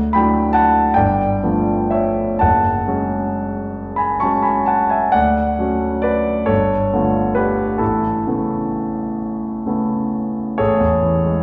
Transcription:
0.00 0.14 D2 soft
0.13 0.92 F#3 soft
0.13 0.93 A3 soft
0.13 0.93 D4 soft
0.13 0.51 G5 soft
0.13 0.54 B5 medium
0.17 0.93 E4 soft
0.53 0.93 F#5 medium
0.53 0.95 A5 medium
0.94 1.41 G1 soft
0.94 1.90 D5 soft
0.94 1.93 G5 medium
1.43 2.40 F3 soft
1.43 2.40 A3 soft
1.43 2.40 B3 soft
1.43 2.41 D4 soft
1.91 2.39 C#5 soft
1.91 2.42 E5 soft
2.39 2.87 F#1 soft
2.39 3.94 F#5 soft
2.39 3.97 A5 medium
2.88 4.17 F#3 soft
2.88 4.17 G#3 soft
2.88 4.17 C#4 soft
2.88 4.17 F#4 soft
3.96 4.20 G#5 soft
3.96 4.20 B5 soft
4.20 5.10 F#3 soft
4.20 5.10 G#3 soft
4.20 5.11 C#4 soft
4.20 5.11 F#4 soft
4.20 4.43 A5 soft
4.20 4.44 C#6 soft
4.43 4.66 G#5 soft
4.43 4.67 B5 soft
4.66 4.89 F#5 soft
4.66 4.90 A5 medium
4.90 5.13 E5 soft
4.90 5.14 G#5 soft
5.12 5.59 D2 soft
5.12 6.00 D5 soft
5.12 6.05 F#5 medium
5.59 6.45 F#3 soft
5.59 6.45 A3 soft
5.59 6.46 C#4 soft
5.59 6.46 F#4 soft
6.02 6.46 B4 soft
6.02 6.48 D5 medium
6.46 6.91 G1 soft
6.46 7.31 A4 soft
6.46 7.35 C#5 medium
6.93 7.77 D3 soft
6.93 7.77 A3 soft
6.93 7.77 B3 soft
6.93 7.77 F4 soft
7.35 7.77 G4 soft
7.35 7.80 B4 medium
7.78 8.24 A1 soft
7.78 8.26 E4 soft
7.78 9.18 A4 soft
8.27 9.62 C#3 soft
8.27 9.63 A3 soft
8.27 9.63 B3 soft
8.27 9.63 E4 soft
9.66 10.56 C#3 soft
9.66 10.56 A3 soft
9.66 10.56 B3 soft
9.66 10.56 E4 soft
10.58 11.43 A1 soft
10.58 11.43 G#4 soft
10.58 11.43 A4 soft
10.58 11.43 C#5 medium
10.80 11.15 E2 soft
11.03 11.37 E3 soft
11.25 11.43 G#3 soft

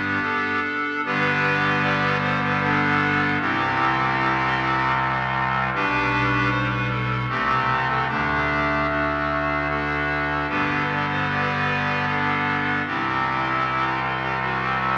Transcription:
0.00 0.18 G1 medium
0.00 0.19 G2 medium
0.00 0.19 G3 medium
0.00 0.60 B3 medium
0.00 0.20 D4 medium
0.00 0.60 G4 medium
0.22 1.01 D4 medium
0.22 1.01 A4 loud
1.05 3.37 G1 medium
1.05 3.37 G2 medium
1.05 3.37 D3 medium
1.05 3.37 G3 medium
1.05 3.37 B3 medium
1.05 1.82 D4 medium
1.05 1.82 G4 medium
1.05 1.82 B4 loud
1.83 2.17 G4 medium
1.83 2.17 B4 loud
1.83 2.17 D5 loud
2.23 2.40 C5 loud
2.44 2.60 B4 medium
2.63 3.38 D4 medium
2.63 3.38 A4 loud
3.40 5.70 C2 medium
3.40 5.70 C3 medium
3.40 5.70 E3 medium
3.40 5.70 G3 medium
3.40 4.92 C4 medium
3.40 4.92 E4 medium
3.40 4.92 G4 loud
5.74 7.26 B1 medium
5.74 7.26 B2 medium
5.74 7.26 G3 medium
5.74 6.49 D4 medium
5.74 6.49 G4 medium
5.74 6.49 B4 loud
6.50 6.67 C5 loud
6.70 6.87 B4 loud
6.90 7.23 A4 loud
7.29 8.07 C2 medium
7.29 8.07 C3 medium
7.29 8.07 E3 medium
7.29 8.05 A3 medium
7.29 8.07 C4 medium
7.29 7.88 G4 loud
7.88 8.06 A4 medium
8.07 10.45 D1 medium
8.07 10.45 D2 medium
8.07 10.45 D3 medium
8.07 8.88 A3 medium
8.07 8.87 D4 medium
8.07 8.86 G4 loud
8.89 9.68 A3 medium
8.89 9.67 D4 medium
8.89 9.67 F#4 medium
9.69 10.47 D4 medium
9.69 10.47 F#4 medium
9.69 10.47 A4 medium
10.48 12.82 G1 medium
10.48 12.82 G2 medium
10.48 12.82 D3 medium
10.48 12.81 G3 medium
10.48 12.82 B3 soft
10.48 10.83 D4 medium
10.48 10.83 G4 medium
10.48 10.83 B4 loud
10.88 11.06 D5 medium
11.10 11.26 C5 loud
11.29 12.06 G4 medium
11.29 12.06 B4 medium
11.29 12.06 D5 loud
12.08 12.84 D4 medium
12.08 12.84 A4 loud
12.86 14.97 C2 medium
12.86 14.97 C3 medium
12.86 14.97 E3 medium
12.86 14.97 G3 soft
12.86 13.99 C4 medium
12.86 13.99 E4 medium
12.86 13.99 G4 medium
14.03 14.19 A4 loud
14.23 14.39 G4 medium
14.42 14.97 C4 medium
14.42 14.97 F#4 loud

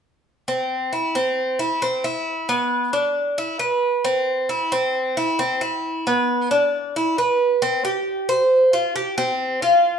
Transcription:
0.48 0.91 C4 medium
0.93 1.14 E4 medium
1.15 1.58 C4 medium
1.59 1.81 E4 medium
1.82 2.04 C4 medium
2.04 2.48 E4 medium
2.49 2.92 B3 medium
2.93 3.37 D4 medium
3.38 3.59 E4 medium
3.59 4.03 B4 medium
4.05 4.48 C4 medium
4.49 4.71 E4 medium
4.72 5.15 C4 medium
5.17 5.39 E4 medium
5.39 5.61 C4 medium
5.61 6.05 E4 medium
6.07 6.50 B3 medium
6.51 6.94 D4 medium
6.96 7.17 E4 medium
7.18 7.61 B4 medium
7.62 7.84 C4 medium
7.85 8.28 G4 medium
8.29 8.72 C5 medium
8.73 8.95 F4 medium
8.96 9.17 G4 medium
9.18 9.61 C4 medium
9.62 9.98 F4 medium

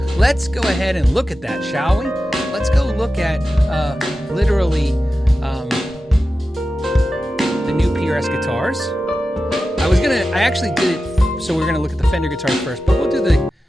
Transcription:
0.00 1.27 C#2 medium
0.00 1.46 F3 soft
0.00 1.47 G3 soft
0.00 1.47 C4 soft
0.00 1.47 D#4 medium
0.00 2.76 A#4 medium
0.00 closed hi-hat soft
0.06 snare soft
0.19 kick medium
0.19 closed hi-hat medium
0.46 closed hi-hat soft
0.62 finger snap medium
0.62 snare loud
0.62 closed hi-hat medium
0.88 closed hi-hat soft
1.04 kick medium
1.04 closed hi-hat medium
1.29 closed hi-hat soft
1.47 1.85 F3 medium
1.47 1.86 G3 soft
1.47 1.86 C4 soft
1.47 1.86 D#4 medium
1.47 1.77 C5 medium
1.47 closed hi-hat medium
1.74 2.05 C#5 medium
1.74 closed hi-hat soft
1.89 kick medium
1.89 closed hi-hat medium
2.05 2.33 D#5 medium
2.15 closed hi-hat soft
2.32 2.61 C#5 loud
2.32 finger snap medium
2.32 muted upright bass stroke soft
2.32 snare loud
2.32 closed hi-hat medium
2.56 closed hi-hat soft
2.60 2.73 C2 medium
2.60 2.89 C5 medium
2.73 3.83 C2 loud
2.73 kick loud
2.73 closed hi-hat medium
2.89 3.17 D5 medium
3.01 closed hi-hat soft
3.16 6.09 C3 medium
3.16 4.39 D3 medium
3.16 4.39 D#3 soft
3.16 4.39 A#3 soft
3.16 6.09 A#3 medium
3.16 6.09 C4 medium
3.16 6.09 G4 medium
3.16 3.75 D#5 medium
3.16 closed hi-hat medium
3.40 snare soft
3.40 closed hi-hat soft
3.57 kick medium
3.57 closed hi-hat medium
3.73 4.31 D5 medium
3.85 closed hi-hat soft
4.00 finger snap medium
4.00 snare loud
4.00 closed hi-hat medium
4.26 5.10 A#4 medium
4.26 muted upright bass stroke soft
4.26 closed hi-hat soft
4.42 5.49 C2 medium
4.42 kick medium
4.42 closed hi-hat medium
4.67 snare soft
4.67 closed hi-hat soft
4.85 closed hi-hat medium
5.12 closed hi-hat soft
5.27 kick medium
5.27 closed hi-hat medium
5.54 closed hi-hat soft
5.71 finger snap medium
5.71 snare loud
5.71 closed hi-hat medium
5.94 closed hi-hat soft
6.11 6.85 D2 medium
6.11 9.88 D3 medium
6.11 9.88 A3 medium
6.11 9.89 C4 medium
6.11 9.89 F4 medium
6.11 9.89 G4 loud
6.11 kick loud
6.11 closed hi-hat medium
6.39 closed hi-hat soft
6.54 6.82 A#4 medium
6.54 closed hi-hat medium
6.78 snare soft
6.78 closed hi-hat soft
6.84 7.12 C5 medium
6.95 kick loud
6.95 closed hi-hat medium
7.12 7.40 D5 loud
7.22 closed hi-hat soft
7.38 8.61 G3 medium
7.38 8.62 A3 medium
7.38 8.62 C4 medium
7.38 8.62 D4 medium
7.38 7.63 A#4 medium
7.38 finger snap medium
7.38 snare loud
7.38 closed hi-hat medium
7.64 7.96 A4 medium
7.64 7.68 A#4 medium
7.64 muted upright bass stroke soft
7.64 closed hi-hat soft
7.80 8.87 F2 medium
7.80 kick loud
7.80 closed hi-hat medium
7.95 8.21 A#4 medium
8.05 closed hi-hat soft
8.24 8.76 C5 loud
8.80 9.37 D5 medium
9.09 9.47 D5 medium
9.09 muted upright bass stroke soft
9.36 9.49 D#2 medium
9.36 9.88 A4 medium
9.52 10.31 D#5 loud
9.52 snare loud
9.78 9.91 E2 medium
9.78 snare medium
9.91 10.65 F2 medium
9.91 11.38 F3 medium
9.91 11.39 F4 medium
9.91 11.39 G4 medium
9.91 10.01 A4 soft
9.91 11.40 D#5 medium
9.91 kick loud
9.91 crash loud
10.00 11.43 A#4 medium
10.17 snare soft
10.17 closed hi-hat medium
10.36 10.78 F5 loud
10.36 closed hi-hat medium
10.61 closed hi-hat soft
10.76 11.21 D#5 medium
10.76 finger snap loud
10.76 snare loud
10.76 closed hi-hat medium
11.03 muted upright bass stroke soft
11.03 closed hi-hat soft
11.18 12.25 D2 loud
11.18 11.32 C5 medium
11.18 kick loud
11.18 closed hi-hat medium
11.43 snare soft
11.43 closed hi-hat soft
11.62 11.73 C5 medium
11.62 closed hi-hat medium
11.88 closed hi-hat soft
12.03 12.91 A#4 medium
12.03 kick medium
12.03 closed hi-hat medium
12.30 closed hi-hat soft
12.48 finger snap medium
12.48 snare loud
12.48 closed hi-hat medium
12.70 closed hi-hat soft
12.87 13.25 F3 medium
12.87 13.25 F4 medium
12.87 13.26 G4 medium
12.87 13.26 A#4 medium
12.87 13.49 C#5 medium
12.87 13.26 D#5 medium
12.87 kick medium
12.87 closed hi-hat medium
13.16 closed hi-hat medium
13.29 13.49 C#2 loud
13.29 13.49 C#3 medium
13.29 13.49 G#3 medium
13.29 13.49 D#4 medium
13.29 13.49 F4 medium
13.29 13.49 G4 medium
13.29 13.49 C#5 medium
13.29 kick loud
13.29 closed hi-hat medium

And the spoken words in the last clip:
Let's go ahead and look at that, shall we? Let's go look at uh, literally um, the new PRS guitars. I was gonna, I actually did it, so we're gonna look at the Fender guitars first, but we'll do the,